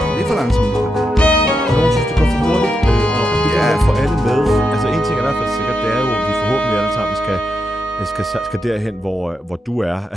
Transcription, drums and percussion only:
0.28 snare soft
0.38 snare soft
0.50 kick medium
0.62 snare soft
0.74 snare soft
0.95 snare soft
1.17 kick loud
1.47 snare soft
1.67 snare soft
1.95 snare soft
2.06 snare soft
2.17 kick loud
2.29 snare soft
2.43 snare soft
2.53 snare soft
2.64 snare soft
2.83 kick loud
2.99 snare soft
3.14 snare soft
3.24 snare soft
3.34 snare soft
3.47 snare soft
3.61 snare soft
3.81 kick loud
3.94 snare soft
4.06 snare soft
4.17 snare soft
4.27 snare soft
4.46 kick medium

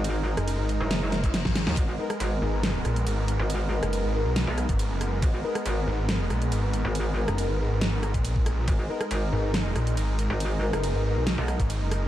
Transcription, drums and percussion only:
0.04 closed hi-hat medium
0.04 ride medium
0.37 cross-stick medium
0.37 closed hi-hat medium
0.48 closed hi-hat medium
0.48 ride soft
0.69 open hi-hat medium
0.91 snare loud
0.91 closed hi-hat medium
0.91 ride medium
1.12 snare medium
1.12 closed hi-hat medium
1.24 kick medium
1.24 closed hi-hat medium
1.34 snare medium
1.34 closed hi-hat medium
1.34 ride medium
1.45 kick medium
1.45 snare medium
1.55 snare medium
1.55 open hi-hat medium
1.67 snare medium
1.77 kick loud
1.77 closed hi-hat medium
1.77 ride medium
2.10 cross-stick medium
2.10 closed hi-hat medium
2.20 closed hi-hat medium
2.20 ride soft
2.63 cross-stick soft
2.63 snare loud
2.63 closed hi-hat medium
2.63 ride medium
2.85 cross-stick medium
2.85 closed hi-hat medium
2.96 closed hi-hat medium
3.07 closed hi-hat medium
3.07 ride soft
3.28 open hi-hat loud
3.50 closed hi-hat medium
3.50 ride medium
3.83 cross-stick medium
3.83 closed hi-hat medium
3.93 closed hi-hat medium
3.93 ride soft
4.36 snare loud
4.36 closed hi-hat medium
4.36 ride medium
4.58 cross-stick medium
4.58 closed hi-hat medium
4.69 kick medium
4.69 closed hi-hat medium
4.79 closed hi-hat medium
4.79 ride soft
5.01 cross-stick medium
5.01 open hi-hat medium
5.22 kick loud
5.22 closed hi-hat medium
5.22 ride medium
5.55 cross-stick medium
5.55 closed hi-hat medium
5.66 closed hi-hat medium
5.66 ride soft
6.09 cross-stick medium
6.09 snare loud
6.09 closed hi-hat medium
6.09 ride medium
6.30 cross-stick medium
6.30 closed hi-hat medium
6.42 closed hi-hat medium
6.52 closed hi-hat medium
6.52 ride soft
6.73 open hi-hat medium
6.95 closed hi-hat medium
6.95 ride medium
7.28 cross-stick medium
7.28 closed hi-hat medium
7.38 closed hi-hat medium
7.38 ride soft
7.81 snare loud
7.81 closed hi-hat medium
7.81 ride medium
8.03 cross-stick medium
8.03 closed hi-hat medium
8.14 kick medium
8.14 closed hi-hat medium
8.25 closed hi-hat medium
8.25 ride soft
8.36 kick medium
8.46 cross-stick medium
8.46 open hi-hat medium
8.68 kick loud
8.68 closed hi-hat medium
8.68 ride medium
9.01 cross-stick medium
9.01 closed hi-hat medium
9.11 closed hi-hat medium
9.11 ride soft
9.54 cross-stick medium
9.54 snare loud
9.54 closed hi-hat medium
9.54 ride medium
9.76 cross-stick medium
9.76 closed hi-hat medium
9.87 closed hi-hat medium
9.97 closed hi-hat medium
9.97 ride soft
10.19 open hi-hat medium
10.40 closed hi-hat medium
10.40 ride medium
10.73 cross-stick medium
10.73 closed hi-hat medium
10.84 closed hi-hat medium
10.84 ride medium
11.27 snare loud
11.27 closed hi-hat medium
11.27 ride medium
11.48 cross-stick medium
11.48 closed hi-hat medium
11.60 kick medium
11.60 closed hi-hat soft
11.70 closed hi-hat medium
11.70 ride soft
11.91 cross-stick medium
11.91 open hi-hat medium

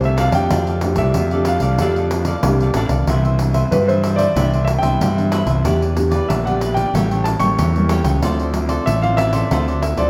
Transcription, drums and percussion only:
0.04 pandeiro soft
0.18 pandeiro medium
0.32 pandeiro medium
0.50 pandeiro medium
0.67 pandeiro soft
0.81 pandeiro medium
0.96 pandeiro medium
1.14 pandeiro medium
1.31 pandeiro soft
1.45 pandeiro medium
1.60 pandeiro medium
1.78 pandeiro medium
1.96 pandeiro soft
2.11 pandeiro medium
2.25 pandeiro medium
2.43 pandeiro medium
2.60 pandeiro soft
2.74 pandeiro medium
2.89 pandeiro medium
3.07 pandeiro medium
3.25 pandeiro soft
3.39 pandeiro medium
3.54 pandeiro medium
3.72 pandeiro medium
3.89 pandeiro soft
4.04 pandeiro medium
4.19 pandeiro medium
4.36 pandeiro medium
4.53 pandeiro soft
4.68 pandeiro medium
4.83 pandeiro medium
5.01 pandeiro medium
5.18 pandeiro soft
5.32 pandeiro medium
5.47 pandeiro medium
5.65 pandeiro medium
5.82 pandeiro soft
5.97 pandeiro medium
6.12 pandeiro medium
6.30 pandeiro medium
6.47 pandeiro soft
6.61 pandeiro medium
6.77 pandeiro medium
6.95 pandeiro medium
7.11 pandeiro soft
7.25 pandeiro medium
7.40 pandeiro medium
7.59 pandeiro medium
7.76 pandeiro soft
7.89 pandeiro medium
8.04 pandeiro medium
8.22 pandeiro medium
8.39 pandeiro soft
8.54 pandeiro medium
8.69 pandeiro medium
8.87 pandeiro medium
9.03 pandeiro soft
9.18 pandeiro medium
9.33 pandeiro medium
9.51 pandeiro medium
9.68 pandeiro soft
9.83 pandeiro medium
9.97 pandeiro medium

